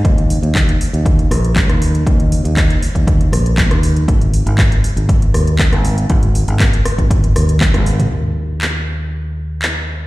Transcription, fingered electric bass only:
\new Staff \with { instrumentName = "Fingered electric bass" } { \clef bass \time 4/4 \key aes \lydian \tempo 4 = 119 ees,8. ees,8. r16 ees,8. bes,,8. ees,8. | ees,8. ees,8. r16 ees,8. bes,,8. ees,8. | aes,,8. aes,,8. r16 aes,,8. ees,8. aes,,8. | aes,,8. aes,,8. r16 aes,,8. ees,8. aes,,8. |
ees,1 | }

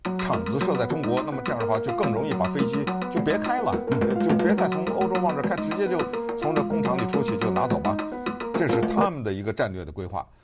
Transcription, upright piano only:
\new Staff \with { instrumentName = "Upright piano" } { \time 4/4 \key ces \lydian \tempo 4 = 212 <ges ges'>4 <bes bes'>4 <fis fis'>8 <b b'>4 <dis' dis''>8~ | <dis' dis''>8 <b b'>4 <bes bes'>4 <f' f''>4 <bes bes'>8 | <ges ges'>4 <bes bes'>4 <fis fis'>8 <b b'>4 <dis' dis''>8~ | <dis' dis''>8 <b b'>4 <bes bes'>4 <f' f''>4 <bes bes'>8 |
<ges ges'>4 <bes bes'>4 <fis fis'>8 <b b'>4 <dis' dis''>8~ | <dis' dis''>8 <b b'>4 <bes bes'>4 <f' f''>4 <bes bes'>8 | <ges ges'>4 <bes bes'>4 <fis fis'>8 <b b'>4 <dis' dis''>8~ | <dis' dis''>8 <b b'>4 <bes bes'>4 <f' f''>4 <bes bes'>8 | }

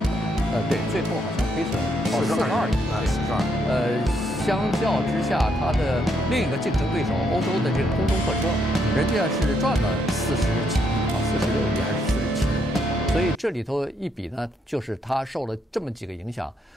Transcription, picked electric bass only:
\new Staff \with { instrumentName = "Picked electric bass" } { \clef bass \time 4/4 \key a \phrygian \tempo 4 = 90 a,,2 r8 e,,8 a,8 a,8 | d,,2 r8 a,,8 d,8 d,8 | e,,2 a,,8 e,,8 a,8 e,,8 | \key d \minor d,,2 r8 d,,8 d,,8 a,,8 |
d,,2 r8 d,,8 d,,8 g,,8 | }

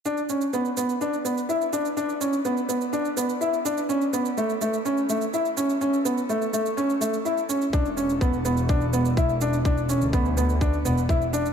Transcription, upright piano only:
\new Staff \with { instrumentName = "Upright piano" } { \time 4/4 \key b \minor \tempo 4 = 125 d'8 cis'8 b8 b8 d'8 b8 e'8 d'8 | d'8 cis'8 b8 b8 d'8 b8 e'8 d'8 | cis'8 b8 a8 a8 cis'8 a8 e'8 cis'8 | cis'8 b8 a8 a8 cis'8 a8 e'8 cis'8 |
d'8 cis'8 b8 b8 d'8 b8 e'8 d'8 | d'8 cis'8 b8 b8 d'8 b8 e'8 d'8 | }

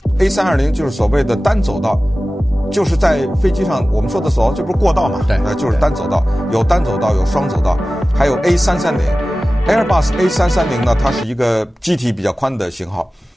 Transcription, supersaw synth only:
\new Staff \with { instrumentName = "Supersaw synth" } { \time 4/4 \key g \major \tempo 4 = 128 <g b d' b' d''>16 r16 <g b d' b' d''>16 <g b d' b' e''>16 r16 <g b d' b' d''>16 <g b d' b' d''>16 r16 <g b d' b' g''>8 <g b d' b' d''>16 <g b d' b' g''>8 <g b d' b' d''>16 <g b d' b' d''>8 | <g b d' b' d''>16 r16 <g b d' b' d''>16 <g b d' b' e''>16 r16 <g b d' b' d''>16 <g b d' b' d''>16 r16 <g b d' b' g''>8 <g b d' b' d''>16 <g b d' b' g''>8 <g b d' b' d''>16 <g b d' b' d''>8 | <g b d' b' d''>16 r16 <g b d' b' d''>16 <g b d' b' e''>16 r16 <g b d' b' d''>16 <g b d' b' d''>16 r16 <g b d' b' g''>8 <g b d' b' d''>16 <g b d' b' g''>8 <g b d' b' d''>16 <g b d' b' d''>8 | <g b d' b' d''>16 r16 <g b d' b' d''>16 <g b d' b' e''>16 r16 <g b d' b' d''>16 <g b d' b' d''>16 r16 <g b d' b' g''>8 <g b d' b' d''>16 <g b d' b' g''>8 <g b d' b' d''>16 <g b d' b' d''>8 |
<fis a d' a' d''>16 r16 <fis a d' a' d''>16 <fis a d' a' e''>16 r16 <fis a d' a' d''>16 <fis a d' a' d''>16 r16 <fis a d' a' fis''>8 <fis a d' a' d''>16 <fis a d' a' fis''>8 <fis a d' a' d''>16 <fis a d' a' d''>8 | <fis a d' a' d''>16 r16 <fis a d' a' d''>16 <fis a d' a' e''>16 r16 <fis a d' a' d''>16 <fis a d' a' d''>16 r16 <fis a d' a' fis''>8 <fis a d' a' d''>16 <fis a d' a' fis''>8 <fis a d' a' d''>16 <fis a d' a' d''>8 | }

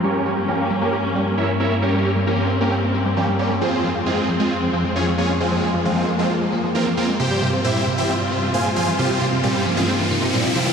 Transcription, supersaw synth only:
\new Staff \with { instrumentName = "Supersaw synth" } { \time 4/4 \key f \minor \tempo 4 = 134 <des' g' bes' des''>8 r8 <bes des' g' bes'>8 r16 <bes des' g' bes'>16 r4 <e' bes' des'' e''>16 r16 <e' bes' des'' e''>16 r16 | <des' g' bes' des''>8 r8 <bes des' g' bes'>8 r16 <bes des' g' bes'>16 r4 <g bes des' g'>16 r16 <g bes des' g'>16 r16 | <c' f' aes' c''>8 r8 <aes c' f' aes'>8 r16 <aes c' f' aes'>16 r4 <des' f' aes' des''>16 r16 <des' f' aes' des''>16 r16 | <aes c' f' aes'>8 r8 <f aes c' f'>8 r16 <f aes c' f'>16 r4 <bes c' f' bes'>16 r16 <bes c' f' bes'>16 r16 |
<g' c'' g''>8 r8 <e' g' c'' e''>8 r16 <e' g' c'' e''>16 r4 <aes' c'' f'' aes''>16 r16 <aes' c'' f'' aes''>16 r16 | <c' f' g' c''>8 r8 <g c' g'>8 r16 <aes c' f' aes'>16 r4 <f g c' f'>16 r16 <f g c' f'>16 r16 | }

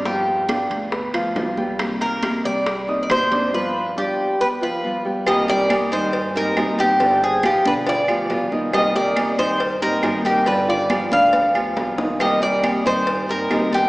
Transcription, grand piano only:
\new Staff \with { instrumentName = "Grand piano" } { \time 4/4 \key c \minor \tempo 4 = 138 <f f' f''>4 <d' d'' d'''>4 <b b' b''>8 <f f' f''>4 <g g' g''>8~ | <g g' g''>8 <bes bes' bes''>4 <g g' g''>4 <ees' ees'' ees'''>4 <d' d'' d'''>8 | <f f' f''>4 <d' d'' d'''>4 <b b' b''>8 <f f' f''>4 <g g' g''>8 | <g g' bes'>8 <g g' bes'>4 <ees ees' ees''>4 <g g' bes'>8 <ees ees' ees''>4 |
<d d' d''>4 <f f' g'>8 <d d' d''>4 <f f' g'>4 <ees ees' ees''>8 | <g g' bes'>8 <g g' bes'>4 <ees ees' ees''>4 <g g' bes'>8 <ees ees' ees''>4 | <d d' d''>4 <f f' g'>8 <d d' d''>4 <f f' g'>4 <ees ees' ees''>8 | <g g' bes'>8 <g g' bes'>4 <ees ees' ees''>4 <g g' bes'>8 <ees ees' ees''>4 | }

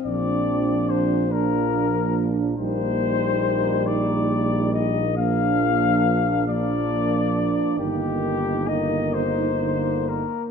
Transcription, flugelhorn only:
\new Staff \with { instrumentName = "Flugelhorn" } { \time 6/8 \key bes \major \tempo 4. = 46 d''4 c''8 bes'4 r8 | c''4. d''4 ees''8 | f''4. d''4. | g'4 ees''8 c''4 bes'8 | }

